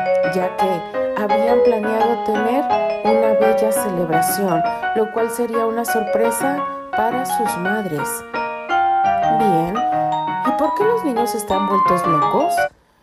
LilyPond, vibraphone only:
\new Staff \with { instrumentName = "Vibraphone" } { \time 4/4 \key cis \dorian \tempo 4 = 170 cis''8 dis''2 r4 cis''8 | b'8 dis''4 gis''4 fis''4 e''8 | dis''8 cis''2 r4. | \key ges \major r8 f''8 ees''8 r2 r8 |
r8 ees''8 des''8 r2 r8 | r8 aes''8 ees''8 r2 ees''8~ | ees''8 g''4 f''8 g''4 r8 ges''8~ | ges''8 bes''4 aes''8 ces'''4 r4 |
r8 bes''8 c'''8 des'''8 d'''8 bes''8 f''8 d''8 | }